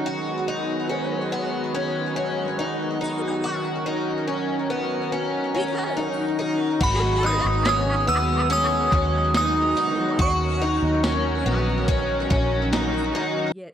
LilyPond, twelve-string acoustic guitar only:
\new Staff \with { instrumentName = "Twelve-string acoustic guitar" } { \time 4/4 \key gis \minor \tempo 4 = 71 fis'8 dis'8 cis'8 b8 cis'8 cis'8 dis'8 dis'8 | fis'8 dis'8 cis'8 b8 cis'8 cis'8 dis'8 dis'8 | fis'8 dis'8 cis'8 b8 cis'8 cis'8 dis'8 dis'8 | fis'8 dis'8 cis'8 b8 cis'8 cis'8 dis'8 dis'8 | }